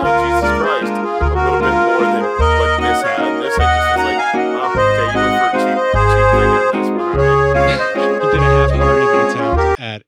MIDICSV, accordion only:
0, 0, Header, 1, 2, 480
1, 0, Start_track
1, 0, Key_signature, -5, "major"
1, 0, Tempo, 393443
1, 33, Time_signature, 3, 2, 24, 8
1, 6274, Tempo, 398142
1, 11830, End_track
2, 0, Start_track
2, 0, Title_t, "Accordion"
2, 0, Program_c, 0, 21
2, 29, Note_on_c, 0, 65, 81
2, 45, Note_on_c, 0, 70, 115
2, 472, Note_off_c, 0, 65, 0
2, 491, Note_off_c, 0, 70, 0
2, 510, Note_on_c, 0, 70, 82
2, 514, Note_on_c, 0, 74, 113
2, 753, Note_off_c, 0, 70, 0
2, 772, Note_on_c, 0, 68, 71
2, 779, Note_on_c, 0, 72, 98
2, 782, Note_off_c, 0, 74, 0
2, 973, Note_off_c, 0, 68, 0
2, 998, Note_off_c, 0, 72, 0
2, 1000, Note_on_c, 0, 65, 54
2, 1005, Note_on_c, 0, 70, 71
2, 1230, Note_off_c, 0, 65, 0
2, 1248, Note_on_c, 0, 65, 66
2, 1268, Note_off_c, 0, 70, 0
2, 1268, Note_on_c, 0, 68, 73
2, 1441, Note_off_c, 0, 65, 0
2, 1459, Note_on_c, 0, 65, 93
2, 1465, Note_on_c, 0, 70, 115
2, 1482, Note_off_c, 0, 68, 0
2, 1517, Note_on_c, 0, 68, 80
2, 1549, Note_off_c, 0, 65, 0
2, 1561, Note_off_c, 0, 70, 0
2, 1631, Note_off_c, 0, 68, 0
2, 1637, Note_on_c, 0, 66, 71
2, 1649, Note_on_c, 0, 70, 92
2, 1923, Note_off_c, 0, 66, 0
2, 1953, Note_off_c, 0, 70, 0
2, 1954, Note_on_c, 0, 65, 85
2, 1971, Note_on_c, 0, 70, 104
2, 2658, Note_off_c, 0, 65, 0
2, 2686, Note_on_c, 0, 68, 66
2, 2706, Note_on_c, 0, 72, 75
2, 2738, Note_off_c, 0, 70, 0
2, 2898, Note_off_c, 0, 68, 0
2, 2925, Note_on_c, 0, 70, 83
2, 2931, Note_off_c, 0, 72, 0
2, 2934, Note_on_c, 0, 75, 123
2, 3375, Note_off_c, 0, 70, 0
2, 3400, Note_off_c, 0, 75, 0
2, 3418, Note_on_c, 0, 75, 82
2, 3437, Note_on_c, 0, 78, 101
2, 3660, Note_off_c, 0, 75, 0
2, 3693, Note_on_c, 0, 73, 73
2, 3695, Note_off_c, 0, 78, 0
2, 3704, Note_on_c, 0, 77, 96
2, 3886, Note_off_c, 0, 73, 0
2, 3901, Note_on_c, 0, 70, 62
2, 3912, Note_off_c, 0, 77, 0
2, 3916, Note_on_c, 0, 75, 72
2, 4140, Note_off_c, 0, 70, 0
2, 4165, Note_on_c, 0, 70, 66
2, 4173, Note_off_c, 0, 75, 0
2, 4183, Note_on_c, 0, 73, 85
2, 4359, Note_off_c, 0, 70, 0
2, 4369, Note_off_c, 0, 73, 0
2, 4382, Note_on_c, 0, 75, 90
2, 4392, Note_on_c, 0, 78, 127
2, 4818, Note_off_c, 0, 75, 0
2, 4824, Note_off_c, 0, 78, 0
2, 4842, Note_on_c, 0, 78, 90
2, 4865, Note_on_c, 0, 82, 118
2, 5086, Note_off_c, 0, 78, 0
2, 5095, Note_on_c, 0, 77, 77
2, 5108, Note_on_c, 0, 80, 107
2, 5123, Note_off_c, 0, 82, 0
2, 5298, Note_off_c, 0, 77, 0
2, 5327, Note_off_c, 0, 80, 0
2, 5327, Note_on_c, 0, 75, 64
2, 5345, Note_on_c, 0, 78, 67
2, 5566, Note_off_c, 0, 75, 0
2, 5599, Note_on_c, 0, 66, 65
2, 5600, Note_off_c, 0, 78, 0
2, 5627, Note_on_c, 0, 70, 90
2, 5789, Note_off_c, 0, 66, 0
2, 5811, Note_on_c, 0, 72, 85
2, 5823, Note_off_c, 0, 70, 0
2, 5828, Note_on_c, 0, 75, 106
2, 6179, Note_off_c, 0, 72, 0
2, 6197, Note_on_c, 0, 80, 89
2, 6226, Note_off_c, 0, 75, 0
2, 6273, Note_off_c, 0, 80, 0
2, 6276, Note_on_c, 0, 75, 79
2, 6299, Note_on_c, 0, 78, 112
2, 6720, Note_off_c, 0, 75, 0
2, 6745, Note_on_c, 0, 72, 66
2, 6776, Note_on_c, 0, 77, 83
2, 6779, Note_off_c, 0, 78, 0
2, 6993, Note_off_c, 0, 72, 0
2, 7016, Note_on_c, 0, 72, 75
2, 7021, Note_on_c, 0, 75, 85
2, 7034, Note_off_c, 0, 77, 0
2, 7216, Note_off_c, 0, 72, 0
2, 7229, Note_on_c, 0, 68, 79
2, 7240, Note_off_c, 0, 75, 0
2, 7241, Note_on_c, 0, 72, 117
2, 8147, Note_off_c, 0, 68, 0
2, 8153, Note_off_c, 0, 72, 0
2, 8476, Note_on_c, 0, 65, 65
2, 8489, Note_on_c, 0, 68, 69
2, 8673, Note_off_c, 0, 65, 0
2, 8698, Note_off_c, 0, 68, 0
2, 8716, Note_on_c, 0, 68, 90
2, 8726, Note_on_c, 0, 73, 104
2, 9141, Note_off_c, 0, 73, 0
2, 9150, Note_off_c, 0, 68, 0
2, 9160, Note_on_c, 0, 73, 87
2, 9184, Note_on_c, 0, 77, 104
2, 9408, Note_off_c, 0, 73, 0
2, 9447, Note_off_c, 0, 77, 0
2, 9451, Note_on_c, 0, 72, 83
2, 9477, Note_on_c, 0, 75, 101
2, 9643, Note_off_c, 0, 72, 0
2, 9673, Note_on_c, 0, 68, 61
2, 9676, Note_off_c, 0, 75, 0
2, 9684, Note_on_c, 0, 73, 78
2, 9906, Note_off_c, 0, 68, 0
2, 9936, Note_off_c, 0, 73, 0
2, 9938, Note_on_c, 0, 68, 72
2, 9953, Note_on_c, 0, 72, 91
2, 10127, Note_off_c, 0, 68, 0
2, 10151, Note_on_c, 0, 68, 78
2, 10154, Note_off_c, 0, 72, 0
2, 10172, Note_on_c, 0, 73, 107
2, 10516, Note_off_c, 0, 68, 0
2, 10563, Note_on_c, 0, 75, 81
2, 10565, Note_off_c, 0, 73, 0
2, 10622, Note_off_c, 0, 75, 0
2, 10662, Note_on_c, 0, 68, 83
2, 10682, Note_on_c, 0, 73, 108
2, 11323, Note_off_c, 0, 68, 0
2, 11385, Note_on_c, 0, 61, 56
2, 11398, Note_on_c, 0, 65, 90
2, 11402, Note_off_c, 0, 73, 0
2, 11564, Note_off_c, 0, 61, 0
2, 11589, Note_off_c, 0, 65, 0
2, 11591, Note_on_c, 0, 67, 87
2, 11619, Note_on_c, 0, 70, 102
2, 11830, Note_off_c, 0, 67, 0
2, 11830, Note_off_c, 0, 70, 0
2, 11830, End_track
0, 0, End_of_file